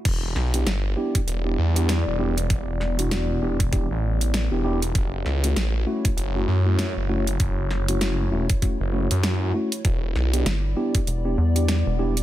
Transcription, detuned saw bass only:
X:1
M:4/4
L:1/16
Q:"Swing 16ths" 1/4=98
K:Edor
V:1 name="Detuned saw bass" clef=bass
E,,,2 B,,,2 G,,,2 z2 E,,,2 E,,3 E,,,3 | E,,,6 E,,,3 A,,,4 E,,,3 | F,,,2 C,,2 A,,,2 z2 F,,,2 F,,3 F,,,3 | F,,,6 E,,, z2 F,,,2 F,,3 z2 |
E,,,2 B,,,2 z12 |]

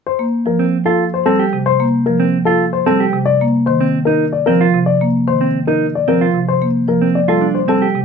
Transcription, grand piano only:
X:1
M:3/4
L:1/16
Q:1/4=112
K:Bb
V:1 name="Grand piano"
c z2 B z2 A z c A z2 | c z2 B z2 A z c A z2 | d z2 c z2 B z d B z2 | d z2 c z2 B z d B z2 |
c z2 B z d A z c A z2 |]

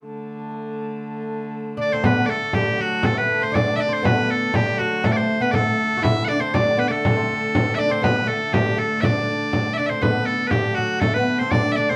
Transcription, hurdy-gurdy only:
X:1
M:2/4
L:1/8
Q:1/4=120
K:Dmix
V:1 name="Hurdy-gurdy" clef=bass
[D,A,]4- | [D,A,]4 | [D,A,]4- | [D,A,]4- |
[D,A,]4- | [D,A,]4 | [D,A,]4- | [D,A,]4- |
[D,A,]4- | [D,A,]4 | [D,A,]4- | [D,A,]4 |]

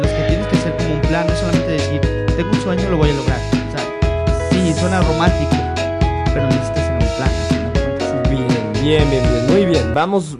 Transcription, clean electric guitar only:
X:1
M:4/4
L:1/16
Q:1/4=121
K:G#m
V:1 name="Clean electric guitar"
[DG]3 [GB]3 [EG]2 [DA]2 [EG]4 [EG]2 | [DG]3 [GB]3 [EG]2 [DA]2 [EG]4 [EG]2 | [EG]3 [GB]3 [EG]2 [EA]2 [EG]4 [EG]2 | [EG]3 [GB]3 [EG]2 [EA]2 [EG]4 [CG]2 |
[CF]3 [FA]3 [EG]2 [FA]2 [DF]4 [DF]2 |]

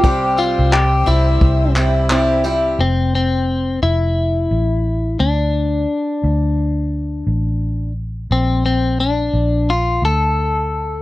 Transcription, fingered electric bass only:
X:1
M:4/4
L:1/16
Q:"Swing 16ths" 1/4=87
K:F
V:1 name="Fingered electric bass" clef=bass
C,,3 C,,3 C,,2 C,,8 | F,,,6 F,,,4 A,,,4 D,,2- | D,,2 z2 D,,6 A,,,6 | B,,,6 B,,,4 D,,6 |]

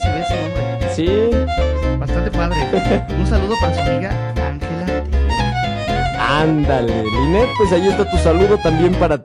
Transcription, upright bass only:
X:1
M:4/4
L:1/8
Q:"Swing" 1/4=237
K:Bb
V:1 name="Upright bass" clef=bass
_G,, z _A,,2 B,,2 G,,2 | F,,2 E,,2 D,,2 C,,2 | B,,,2 A,,,2 G,,,2 B,,,2 | C,,2 E,, z F,,2 A,,2 |
B,,2 E,,2 F,,2 D,,2 | _D,,2 _C,,2 _A,,,2 F,,,2 | [K:F#] F,,,2 C,, z D,, z E,,2 | C,,2 G,,2 F,,2 =E,,2 |
D,,2 C,,2 B,,,2 A,,,2 |]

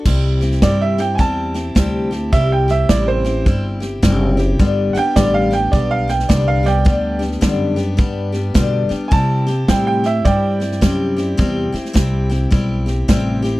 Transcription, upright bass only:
X:1
M:4/4
L:1/8
Q:"Swing" 1/4=106
K:Clyd
V:1 name="Upright bass" clef=bass
C,,2 G,,2 E,,2 D,,2 | C,,2 A,,,2 G,,,2 F,,,2 | G,,, z A,,,2 B,,,2 C,,2 | D,,2 F,,2 G,,2 B,, z |
C,2 A,,2 G,,2 F,,2 | E,, z C,,2 B,,,2 A,,,2 |]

